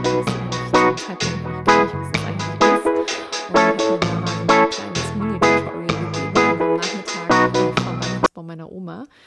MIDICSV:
0, 0, Header, 1, 5, 480
1, 0, Start_track
1, 0, Key_signature, 4, "major"
1, 0, Tempo, 937500
1, 617, Time_signature, 4, 2, 24, 8
1, 4230, End_track
2, 0, Start_track
2, 0, Title_t, "Reed electric piano"
2, 0, Program_c, 0, 4
2, 22, Note_on_c, 0, 63, 66
2, 26, Note_on_c, 0, 66, 63
2, 29, Note_on_c, 0, 71, 72
2, 94, Note_off_c, 0, 63, 0
2, 96, Note_off_c, 0, 66, 0
2, 97, Note_off_c, 0, 71, 0
2, 376, Note_on_c, 0, 63, 82
2, 379, Note_on_c, 0, 66, 76
2, 383, Note_on_c, 0, 71, 86
2, 454, Note_off_c, 0, 63, 0
2, 456, Note_off_c, 0, 66, 0
2, 458, Note_off_c, 0, 71, 0
2, 857, Note_on_c, 0, 64, 83
2, 858, Note_on_c, 0, 68, 77
2, 861, Note_on_c, 0, 71, 100
2, 935, Note_off_c, 0, 64, 0
2, 935, Note_off_c, 0, 68, 0
2, 937, Note_off_c, 0, 71, 0
2, 1335, Note_on_c, 0, 64, 80
2, 1338, Note_on_c, 0, 68, 70
2, 1341, Note_on_c, 0, 71, 83
2, 1414, Note_off_c, 0, 64, 0
2, 1415, Note_off_c, 0, 68, 0
2, 1417, Note_off_c, 0, 71, 0
2, 1459, Note_on_c, 0, 64, 70
2, 1464, Note_on_c, 0, 68, 66
2, 1466, Note_on_c, 0, 71, 72
2, 1532, Note_off_c, 0, 64, 0
2, 1535, Note_off_c, 0, 68, 0
2, 1536, Note_off_c, 0, 71, 0
2, 1813, Note_on_c, 0, 64, 86
2, 1816, Note_on_c, 0, 69, 74
2, 1820, Note_on_c, 0, 73, 92
2, 1893, Note_off_c, 0, 64, 0
2, 1895, Note_off_c, 0, 69, 0
2, 1896, Note_off_c, 0, 73, 0
2, 1940, Note_on_c, 0, 64, 68
2, 1943, Note_on_c, 0, 69, 63
2, 1945, Note_on_c, 0, 73, 78
2, 2013, Note_off_c, 0, 64, 0
2, 2014, Note_off_c, 0, 69, 0
2, 2016, Note_off_c, 0, 73, 0
2, 2296, Note_on_c, 0, 64, 85
2, 2298, Note_on_c, 0, 69, 75
2, 2301, Note_on_c, 0, 73, 90
2, 2375, Note_off_c, 0, 64, 0
2, 2376, Note_off_c, 0, 69, 0
2, 2377, Note_off_c, 0, 73, 0
2, 2776, Note_on_c, 0, 64, 90
2, 2777, Note_on_c, 0, 68, 76
2, 2782, Note_on_c, 0, 71, 93
2, 2855, Note_off_c, 0, 64, 0
2, 2855, Note_off_c, 0, 68, 0
2, 2858, Note_off_c, 0, 71, 0
2, 3256, Note_on_c, 0, 64, 79
2, 3259, Note_on_c, 0, 68, 73
2, 3262, Note_on_c, 0, 71, 86
2, 3335, Note_off_c, 0, 64, 0
2, 3337, Note_off_c, 0, 68, 0
2, 3338, Note_off_c, 0, 71, 0
2, 3378, Note_on_c, 0, 64, 69
2, 3381, Note_on_c, 0, 68, 67
2, 3384, Note_on_c, 0, 71, 75
2, 3452, Note_off_c, 0, 64, 0
2, 3454, Note_off_c, 0, 68, 0
2, 3455, Note_off_c, 0, 71, 0
2, 3735, Note_on_c, 0, 63, 84
2, 3739, Note_on_c, 0, 66, 73
2, 3741, Note_on_c, 0, 71, 92
2, 3815, Note_off_c, 0, 63, 0
2, 3816, Note_off_c, 0, 66, 0
2, 3818, Note_off_c, 0, 71, 0
2, 3860, Note_on_c, 0, 63, 68
2, 3863, Note_on_c, 0, 66, 65
2, 3865, Note_on_c, 0, 71, 74
2, 3934, Note_off_c, 0, 63, 0
2, 3935, Note_off_c, 0, 66, 0
2, 3936, Note_off_c, 0, 71, 0
2, 4214, Note_on_c, 0, 63, 80
2, 4230, Note_off_c, 0, 63, 0
2, 4230, End_track
3, 0, Start_track
3, 0, Title_t, "Clean electric guitar"
3, 0, Program_c, 1, 27
3, 373, Note_on_c, 1, 54, 75
3, 378, Note_on_c, 1, 59, 71
3, 381, Note_on_c, 1, 63, 80
3, 386, Note_on_c, 1, 66, 91
3, 444, Note_off_c, 1, 54, 0
3, 446, Note_off_c, 1, 59, 0
3, 447, Note_off_c, 1, 63, 0
3, 450, Note_off_c, 1, 66, 0
3, 854, Note_on_c, 1, 56, 69
3, 859, Note_on_c, 1, 59, 70
3, 860, Note_on_c, 1, 64, 78
3, 864, Note_on_c, 1, 68, 78
3, 924, Note_off_c, 1, 56, 0
3, 926, Note_off_c, 1, 59, 0
3, 927, Note_off_c, 1, 64, 0
3, 929, Note_off_c, 1, 68, 0
3, 1333, Note_on_c, 1, 56, 71
3, 1336, Note_on_c, 1, 59, 78
3, 1340, Note_on_c, 1, 64, 74
3, 1341, Note_on_c, 1, 68, 75
3, 1403, Note_off_c, 1, 56, 0
3, 1405, Note_off_c, 1, 59, 0
3, 1407, Note_off_c, 1, 64, 0
3, 1408, Note_off_c, 1, 68, 0
3, 1820, Note_on_c, 1, 57, 80
3, 1822, Note_on_c, 1, 61, 74
3, 1826, Note_on_c, 1, 64, 80
3, 1827, Note_on_c, 1, 69, 83
3, 1887, Note_off_c, 1, 57, 0
3, 1888, Note_off_c, 1, 61, 0
3, 1890, Note_off_c, 1, 64, 0
3, 1891, Note_off_c, 1, 69, 0
3, 2296, Note_on_c, 1, 57, 72
3, 2298, Note_on_c, 1, 61, 81
3, 2303, Note_on_c, 1, 64, 90
3, 2305, Note_on_c, 1, 69, 90
3, 2365, Note_off_c, 1, 57, 0
3, 2366, Note_off_c, 1, 61, 0
3, 2369, Note_off_c, 1, 64, 0
3, 2370, Note_off_c, 1, 69, 0
3, 2772, Note_on_c, 1, 56, 83
3, 2778, Note_on_c, 1, 59, 86
3, 2778, Note_on_c, 1, 64, 82
3, 2782, Note_on_c, 1, 68, 91
3, 2843, Note_off_c, 1, 56, 0
3, 2846, Note_off_c, 1, 59, 0
3, 2846, Note_off_c, 1, 64, 0
3, 2848, Note_off_c, 1, 68, 0
3, 3251, Note_on_c, 1, 56, 75
3, 3256, Note_on_c, 1, 59, 81
3, 3259, Note_on_c, 1, 64, 84
3, 3260, Note_on_c, 1, 68, 82
3, 3323, Note_off_c, 1, 56, 0
3, 3326, Note_off_c, 1, 59, 0
3, 3327, Note_off_c, 1, 64, 0
3, 3328, Note_off_c, 1, 68, 0
3, 3736, Note_on_c, 1, 54, 78
3, 3738, Note_on_c, 1, 59, 88
3, 3744, Note_on_c, 1, 63, 97
3, 3745, Note_on_c, 1, 66, 94
3, 3806, Note_off_c, 1, 54, 0
3, 3807, Note_off_c, 1, 59, 0
3, 3810, Note_off_c, 1, 63, 0
3, 3810, Note_off_c, 1, 66, 0
3, 4212, Note_on_c, 1, 54, 72
3, 4230, Note_off_c, 1, 54, 0
3, 4230, End_track
4, 0, Start_track
4, 0, Title_t, "Fingered electric bass"
4, 0, Program_c, 2, 33
4, 0, Note_on_c, 2, 35, 81
4, 120, Note_off_c, 2, 35, 0
4, 142, Note_on_c, 2, 35, 86
4, 484, Note_off_c, 2, 35, 0
4, 626, Note_on_c, 2, 28, 87
4, 965, Note_off_c, 2, 28, 0
4, 989, Note_on_c, 2, 30, 75
4, 1091, Note_off_c, 2, 30, 0
4, 1100, Note_on_c, 2, 32, 83
4, 1319, Note_off_c, 2, 32, 0
4, 2060, Note_on_c, 2, 33, 93
4, 2279, Note_off_c, 2, 33, 0
4, 2539, Note_on_c, 2, 28, 85
4, 2759, Note_off_c, 2, 28, 0
4, 2779, Note_on_c, 2, 30, 81
4, 2893, Note_off_c, 2, 30, 0
4, 3018, Note_on_c, 2, 32, 87
4, 3363, Note_off_c, 2, 32, 0
4, 3741, Note_on_c, 2, 35, 84
4, 3961, Note_off_c, 2, 35, 0
4, 3982, Note_on_c, 2, 35, 86
4, 4230, Note_off_c, 2, 35, 0
4, 4230, End_track
5, 0, Start_track
5, 0, Title_t, "Drums"
5, 22, Note_on_c, 9, 42, 47
5, 73, Note_off_c, 9, 42, 0
5, 138, Note_on_c, 9, 36, 103
5, 140, Note_on_c, 9, 37, 100
5, 140, Note_on_c, 9, 42, 75
5, 190, Note_off_c, 9, 36, 0
5, 191, Note_off_c, 9, 37, 0
5, 191, Note_off_c, 9, 42, 0
5, 266, Note_on_c, 9, 42, 53
5, 317, Note_off_c, 9, 42, 0
5, 381, Note_on_c, 9, 42, 70
5, 432, Note_off_c, 9, 42, 0
5, 498, Note_on_c, 9, 42, 48
5, 549, Note_off_c, 9, 42, 0
5, 616, Note_on_c, 9, 42, 87
5, 667, Note_off_c, 9, 42, 0
5, 863, Note_on_c, 9, 42, 71
5, 914, Note_off_c, 9, 42, 0
5, 1097, Note_on_c, 9, 36, 101
5, 1097, Note_on_c, 9, 42, 82
5, 1100, Note_on_c, 9, 37, 95
5, 1148, Note_off_c, 9, 36, 0
5, 1148, Note_off_c, 9, 42, 0
5, 1151, Note_off_c, 9, 37, 0
5, 1225, Note_on_c, 9, 42, 44
5, 1277, Note_off_c, 9, 42, 0
5, 1336, Note_on_c, 9, 42, 77
5, 1387, Note_off_c, 9, 42, 0
5, 1576, Note_on_c, 9, 42, 88
5, 1627, Note_off_c, 9, 42, 0
5, 1702, Note_on_c, 9, 42, 56
5, 1754, Note_off_c, 9, 42, 0
5, 1822, Note_on_c, 9, 42, 58
5, 1874, Note_off_c, 9, 42, 0
5, 1939, Note_on_c, 9, 42, 47
5, 1990, Note_off_c, 9, 42, 0
5, 2058, Note_on_c, 9, 36, 97
5, 2058, Note_on_c, 9, 37, 109
5, 2058, Note_on_c, 9, 42, 75
5, 2109, Note_off_c, 9, 36, 0
5, 2109, Note_off_c, 9, 42, 0
5, 2110, Note_off_c, 9, 37, 0
5, 2183, Note_on_c, 9, 42, 55
5, 2235, Note_off_c, 9, 42, 0
5, 2298, Note_on_c, 9, 42, 70
5, 2350, Note_off_c, 9, 42, 0
5, 2416, Note_on_c, 9, 42, 49
5, 2467, Note_off_c, 9, 42, 0
5, 2535, Note_on_c, 9, 42, 82
5, 2586, Note_off_c, 9, 42, 0
5, 2780, Note_on_c, 9, 42, 78
5, 2832, Note_off_c, 9, 42, 0
5, 3015, Note_on_c, 9, 36, 94
5, 3015, Note_on_c, 9, 42, 85
5, 3018, Note_on_c, 9, 37, 104
5, 3067, Note_off_c, 9, 36, 0
5, 3067, Note_off_c, 9, 42, 0
5, 3070, Note_off_c, 9, 37, 0
5, 3141, Note_on_c, 9, 42, 43
5, 3193, Note_off_c, 9, 42, 0
5, 3253, Note_on_c, 9, 42, 74
5, 3304, Note_off_c, 9, 42, 0
5, 3494, Note_on_c, 9, 42, 89
5, 3545, Note_off_c, 9, 42, 0
5, 3623, Note_on_c, 9, 42, 56
5, 3675, Note_off_c, 9, 42, 0
5, 3743, Note_on_c, 9, 42, 67
5, 3794, Note_off_c, 9, 42, 0
5, 3862, Note_on_c, 9, 42, 45
5, 3913, Note_off_c, 9, 42, 0
5, 3979, Note_on_c, 9, 36, 104
5, 3979, Note_on_c, 9, 37, 108
5, 3979, Note_on_c, 9, 42, 74
5, 4030, Note_off_c, 9, 36, 0
5, 4030, Note_off_c, 9, 42, 0
5, 4031, Note_off_c, 9, 37, 0
5, 4107, Note_on_c, 9, 42, 56
5, 4158, Note_off_c, 9, 42, 0
5, 4230, End_track
0, 0, End_of_file